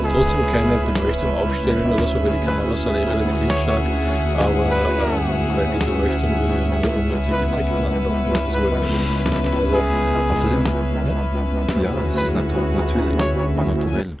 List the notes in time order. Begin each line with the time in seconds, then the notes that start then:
Already playing: C#2 C#3 B3 C#4 E4 B4 E5
0.04 G#4
0.95 snare
1.98 D2 D3 C#4 F#4 G#4, snare
2.20 G#4
2.47 B4
3.18 F#5
3.49 C#5, snare
3.68 C#5
4.41 snare
4.71 B4
5.81 snare
6.83 C#2 C#3 B3 C#4, snare
7.12 B4
7.32 B4
8.35 snare
8.54 B4
9.26 snare
9.32 snare
9.36 snare
9.44 snare
9.46 snare
9.52 snare
9.74 G#4
10.65 snare
11.68 D2 D3 C#4 E4 F#4 G#4, snare
11.95 F#4
12.17 B4
13.19 C#5, snare
13.38 C#5
13.88 G#5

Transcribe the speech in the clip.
jetzt trotzdem keine Beleuchtung aufstellen oder so, weil die Kameras sind eh relativ lichtstark, aber ähm, weil die Beleuchtung würde ja nur unnötig Insekten anlocken und das wollen wir nicht. Also, Außerdem, Ja? ja, es ist natu natürlich, war naturell,